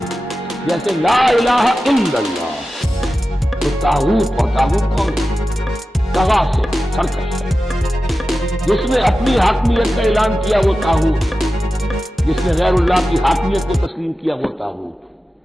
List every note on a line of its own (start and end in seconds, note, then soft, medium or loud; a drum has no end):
0.00 1.26 F#1 loud
0.00 1.25 F#3 medium
0.00 0.66 G#3 medium
0.00 2.41 G#3 medium
0.00 0.67 A#3 medium
0.00 1.24 A#3 medium
0.00 0.67 C#4 medium
0.00 0.18 F4 medium
0.00 1.26 F#4 medium
0.00 1.25 A#4 medium
0.00 0.68 F5 medium
0.00 1.25 F5 medium
0.00 1.26 G#5 medium
0.00 closed hi-hat soft
0.00 riser medium
0.06 closed hi-hat medium
0.11 snare medium
0.11 closed hi-hat medium
0.30 0.47 G#4 medium
0.30 snare medium
0.30 closed hi-hat medium
0.50 snare medium
0.50 closed hi-hat medium
0.61 0.76 F#4 loud
0.67 1.25 G#3 medium
0.67 1.25 A#3 medium
0.67 1.26 C#4 medium
0.67 1.27 F5 medium
0.67 snare medium
0.67 closed hi-hat medium
0.80 closed hi-hat soft
0.84 closed hi-hat medium
0.89 1.11 G#4 medium
0.89 snare medium
0.89 closed hi-hat medium
1.08 snare medium
1.08 closed hi-hat soft
1.12 closed hi-hat medium
1.15 closed hi-hat medium
1.26 1.56 F1 loud
1.26 2.43 D#3 medium
1.26 1.55 F3 loud
1.26 2.22 G#3 medium
1.26 2.23 C4 medium
1.26 2.43 C4 medium
1.26 2.23 D#4 medium
1.26 2.43 F4 medium
1.26 1.55 F4 medium
1.26 1.55 C5 medium
1.26 1.44 C5 loud
1.26 1.55 D#5 medium
1.26 1.55 F5 loud
1.26 snare medium
1.26 closed hi-hat medium
1.30 2.24 F4 medium
1.38 snare medium
1.47 snare loud
1.47 closed hi-hat medium
1.58 2.34 F1 loud
1.58 2.34 F3 loud
1.58 2.34 F4 medium
1.58 1.74 G#4 loud
1.58 2.34 C5 medium
1.58 2.34 D#5 medium
1.58 2.34 A#5 loud
1.58 snare medium
1.58 closed hi-hat soft
1.62 closed hi-hat medium
1.67 snare loud
1.67 closed hi-hat medium
1.77 snare medium
1.86 2.03 A#4 loud
1.86 snare loud
1.86 closed hi-hat medium
1.97 snare medium
2.05 snare loud
2.05 closed hi-hat medium
2.05 reverse cymbal medium
2.16 2.32 C5 loud
2.16 snare medium
2.25 snare loud
2.25 closed hi-hat medium
2.36 2.45 F1 loud
2.36 2.45 F3 medium
2.36 2.44 F4 medium
2.36 2.45 C5 medium
2.36 2.45 D#5 medium
2.36 2.45 C6 medium
2.36 snare medium
2.36 closed hi-hat soft
2.40 closed hi-hat medium
2.63 2.73 G#3 medium
2.63 2.74 C4 medium
2.63 2.74 D#4 medium
2.63 2.74 F4 medium
2.83 3.12 F#1 loud
2.83 3.11 F#3 medium
2.83 3.11 F#4 medium
2.83 3.11 A#4 medium
2.83 3.00 C#5 loud
2.83 3.11 F5 medium
2.83 3.11 G#5 loud
2.83 kick loud
2.83 closed hi-hat medium
2.83 crash loud
2.83 sub drop medium
3.03 cross-stick medium
3.03 snare medium
3.03 closed hi-hat medium
3.14 4.38 F#1 medium
3.14 4.37 F#3 medium
3.14 4.37 F#4 medium
3.14 3.30 A#4 medium
3.14 kick medium
3.14 closed hi-hat soft
3.18 closed hi-hat medium
3.22 closed hi-hat medium
3.42 3.59 C#5 loud
3.42 kick loud
3.42 closed hi-hat medium
3.53 cross-stick medium
3.61 snare loud
3.61 closed hi-hat medium
3.72 3.88 C#5 loud
3.81 closed hi-hat medium
3.92 closed hi-hat medium
3.96 closed hi-hat medium
4.00 4.22 C#5 medium
4.00 closed hi-hat medium
4.20 closed hi-hat medium
4.23 closed hi-hat medium
4.26 closed hi-hat medium
4.39 4.67 G#1 loud
4.39 4.67 G#3 loud
4.39 4.67 F#4 medium
4.39 4.67 A#4 medium
4.39 4.56 A#4 loud
4.39 4.67 C#5 medium
4.39 4.67 F#5 loud
4.39 kick loud
4.39 closed hi-hat medium
4.59 cross-stick medium
4.59 closed hi-hat medium
4.69 5.73 G#1 loud
4.69 5.75 G#3 loud
4.69 5.75 F#4 medium
4.69 4.86 F#4 medium
4.69 5.75 A#4 medium
4.69 5.75 C#5 medium
4.69 5.75 A#5 loud
4.69 closed hi-hat soft
4.74 closed hi-hat medium
4.78 closed hi-hat medium
4.98 5.14 A#4 medium
4.98 kick medium
4.98 snare medium
4.98 closed hi-hat medium
5.08 cross-stick medium
5.17 snare loud
5.17 closed hi-hat medium
5.28 5.44 G#4 loud
5.36 closed hi-hat medium
5.47 closed hi-hat soft
5.52 closed hi-hat medium
5.56 5.78 A#4 medium
5.56 closed hi-hat medium
5.67 cross-stick medium
5.75 closed hi-hat soft
5.79 closed hi-hat medium
5.82 closed hi-hat medium
5.95 6.23 F#1 loud
5.95 6.23 F#3 medium
5.95 6.23 F#4 medium
5.95 6.12 G#4 loud
5.95 6.23 A#4 medium
5.95 6.23 F5 medium
5.95 6.23 G#5 loud
5.95 kick loud
5.95 closed hi-hat medium
6.14 cross-stick medium
6.14 snare medium
6.14 closed hi-hat medium
6.25 7.49 F#1 loud
6.25 7.49 F#3 medium
6.25 6.41 F4 medium
6.25 7.49 F#4 medium
6.25 7.49 F5 medium
6.25 kick medium
6.25 closed hi-hat soft
6.29 closed hi-hat medium
6.34 closed hi-hat medium
6.53 6.70 G#4 medium
6.53 kick loud
6.53 closed hi-hat medium
6.64 cross-stick medium
6.73 snare loud
6.73 closed hi-hat medium
6.84 7.00 F#4 loud
6.92 closed hi-hat medium
7.03 closed hi-hat soft
7.07 closed hi-hat medium
7.12 7.34 G#4 medium
7.12 closed hi-hat medium
7.32 closed hi-hat soft
7.35 closed hi-hat medium
7.38 closed hi-hat medium
7.51 7.79 F1 medium
7.51 7.79 F3 loud
7.51 7.79 F4 medium
7.51 7.67 C5 loud
7.51 7.79 C5 medium
7.51 7.79 D#5 medium
7.51 7.79 F5 loud
7.51 kick loud
7.51 closed hi-hat medium
7.70 cross-stick medium
7.70 closed hi-hat medium
7.81 9.05 F1 loud
7.81 9.05 F3 loud
7.81 9.05 F4 medium
7.81 7.97 G#4 medium
7.81 9.05 C5 medium
7.81 9.05 D#5 medium
7.81 9.05 A#5 loud
7.81 closed hi-hat soft
7.85 closed hi-hat medium
7.90 closed hi-hat medium
8.09 8.26 A#4 loud
8.09 kick medium
8.09 snare medium
8.09 closed hi-hat medium
8.20 cross-stick medium
8.29 snare loud
8.29 closed hi-hat medium
8.40 8.56 C5 loud
8.48 closed hi-hat medium
8.59 closed hi-hat soft
8.63 closed hi-hat medium
8.68 8.90 C5 medium
8.68 closed hi-hat medium
8.78 cross-stick medium
8.87 closed hi-hat soft
8.91 closed hi-hat medium
8.94 closed hi-hat medium
9.07 9.35 F#1 loud
9.07 9.35 F#3 medium
9.07 9.35 F#4 medium
9.07 9.23 C#5 loud
9.07 9.34 F5 medium
9.07 kick loud
9.07 closed hi-hat medium
9.26 cross-stick medium
9.26 snare medium
9.26 closed hi-hat medium
9.37 10.64 F#1 loud
9.37 10.61 F#3 medium
9.37 10.61 F#4 medium
9.37 9.53 A#4 medium
9.37 kick medium
9.37 closed hi-hat soft
9.41 closed hi-hat medium
9.46 closed hi-hat medium
9.65 9.82 C#5 loud
9.65 kick loud
9.65 closed hi-hat medium
9.76 cross-stick medium
9.85 snare loud
9.85 closed hi-hat medium
9.96 10.11 C#5 loud
10.04 closed hi-hat medium
10.15 closed hi-hat soft
10.19 closed hi-hat medium
10.24 10.46 C#5 loud
10.24 closed hi-hat medium
10.43 closed hi-hat soft
10.47 closed hi-hat medium
10.50 closed hi-hat medium
10.63 10.91 G#1 loud
10.63 10.90 G#3 loud
10.63 10.90 F#4 medium
10.63 10.90 A#4 medium
10.63 10.79 A#4 loud
10.63 10.90 C#5 medium
10.63 10.90 F#5 loud
10.63 kick loud
10.63 closed hi-hat medium
10.82 cross-stick medium
10.82 closed hi-hat medium
10.93 11.96 G#1 loud
10.93 11.98 G#3 loud
10.93 11.98 F#4 medium
10.93 11.09 F#4 loud
10.93 11.98 A#4 medium
10.93 11.98 C#5 medium
10.93 11.98 A#5 loud
10.93 closed hi-hat soft
10.97 closed hi-hat medium
11.02 closed hi-hat medium
11.21 11.38 A#4 loud
11.21 kick medium
11.21 snare medium
11.21 closed hi-hat medium
11.32 cross-stick medium
11.41 snare loud
11.41 closed hi-hat medium
11.52 11.67 G#4 loud
11.60 closed hi-hat medium
11.71 closed hi-hat soft
11.75 closed hi-hat medium
11.79 12.01 A#4 medium
11.79 closed hi-hat medium
11.90 cross-stick medium
11.99 closed hi-hat soft
12.03 closed hi-hat medium
12.05 closed hi-hat medium
12.18 12.47 F#1 loud
12.18 12.46 F#3 medium
12.18 12.46 F#4 medium
12.18 12.46 A#4 medium
12.18 12.35 A#4 loud
12.18 12.46 F5 medium
12.18 12.46 G#5 loud
12.18 kick loud
12.18 closed hi-hat medium
12.38 cross-stick medium
12.38 snare medium
12.38 closed hi-hat medium
12.49 13.76 F#1 loud
12.49 13.72 F#3 medium
12.49 13.72 F#4 medium
12.49 12.65 F#4 loud
12.49 13.72 A#4 medium
12.49 13.72 F5 medium
12.49 13.72 G#5 medium
12.49 kick medium
12.49 closed hi-hat soft
12.53 closed hi-hat medium
12.57 closed hi-hat medium
12.77 12.93 A#4 medium
12.77 kick loud
12.77 closed hi-hat medium
12.88 cross-stick medium
12.96 snare loud
12.96 closed hi-hat medium
13.07 13.23 G#4 loud
13.16 closed hi-hat medium
13.27 closed hi-hat medium
13.31 closed hi-hat medium
13.35 13.57 A#4 loud
13.35 closed hi-hat medium
13.55 closed hi-hat medium
13.58 closed hi-hat medium
13.61 closed hi-hat medium
13.74 13.87 F1 medium
13.74 13.87 F3 loud
13.74 13.87 F4 medium
13.74 13.87 G#4 loud
13.74 13.87 C5 medium
13.74 13.87 D#5 medium
13.74 13.87 F5 loud
13.74 kick loud
13.74 closed hi-hat medium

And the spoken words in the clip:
जैसे ला इलाहा तो ताहूत और ताहूत कौन है? तगा से, सरकश। जिसने अपनी हाकमियत का ऐलान किया वो ताहूत जिसने गैरुल्लाह की हाकमियत को तस्लीम किया वो ताहूत